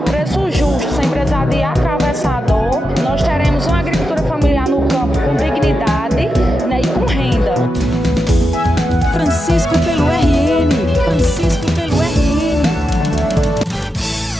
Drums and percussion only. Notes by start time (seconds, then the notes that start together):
0.06 snare, closed hi-hat
0.18 mid tom
0.30 closed hi-hat, mid tom
0.55 kick, closed hi-hat, crash
0.79 closed hi-hat
1.03 snare, closed hi-hat
1.27 kick, closed hi-hat
1.52 closed hi-hat
1.75 kick, closed hi-hat
2.00 snare, closed hi-hat
2.24 closed hi-hat, mid tom
2.48 kick, closed hi-hat
2.72 closed hi-hat
2.96 snare, closed hi-hat
3.21 kick, closed hi-hat
3.45 kick, closed hi-hat
3.69 kick, closed hi-hat
3.93 snare, closed hi-hat
4.17 closed hi-hat, mid tom
4.42 kick, closed hi-hat
4.66 closed hi-hat
4.90 snare, closed hi-hat
5.14 kick, closed hi-hat
5.39 closed hi-hat
5.62 kick, closed hi-hat
5.87 snare, closed hi-hat
6.11 closed hi-hat, mid tom
6.35 kick, closed hi-hat
6.60 closed hi-hat
6.83 snare, closed hi-hat
6.96 mid tom
7.08 kick, closed hi-hat
7.32 kick, closed hi-hat
7.56 closed hi-hat
7.80 snare, closed hi-hat
7.92 snare
8.05 snare, closed hi-hat
8.17 snare
8.29 kick, closed hi-hat, crash
8.53 closed hi-hat
8.77 snare, closed hi-hat
9.01 kick, closed hi-hat
9.26 closed hi-hat
9.50 kick, closed hi-hat
9.74 snare, closed hi-hat
9.98 closed hi-hat, mid tom
10.22 kick, closed hi-hat
10.47 closed hi-hat
10.71 snare, closed hi-hat
10.95 kick, closed hi-hat
11.19 kick, closed hi-hat
11.43 kick, closed hi-hat
11.68 snare, closed hi-hat
11.92 closed hi-hat, mid tom
12.16 kick, closed hi-hat
12.40 closed hi-hat
12.64 snare, closed hi-hat
12.88 kick, closed hi-hat
13.13 closed hi-hat
13.37 kick, closed hi-hat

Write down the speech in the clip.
preço justo, sem precisar de atravessador, nós teremos uma agricultura familiar no campo com dignidade né, e com renda. Francisco pelo RN. Francisco pelo RN.